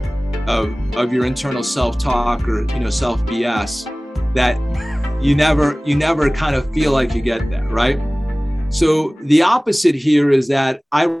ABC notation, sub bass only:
X:1
M:4/4
L:1/16
Q:1/4=102
K:Gdor
V:1 name="Sub bass" clef=bass
G,,,4 z G,,, z6 B,,,2 D,,,2 | A,,,4- A,,, A,,, z6 A,,,4- | A,,,4 z A,,, z4 E,,,6 | G,,, z G,,,8- G,,,2 z4 |]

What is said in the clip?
of, of your internal self-talk or, you know, self BS that you never, you never kind of feel like you get there. Right. So the opposite here is that I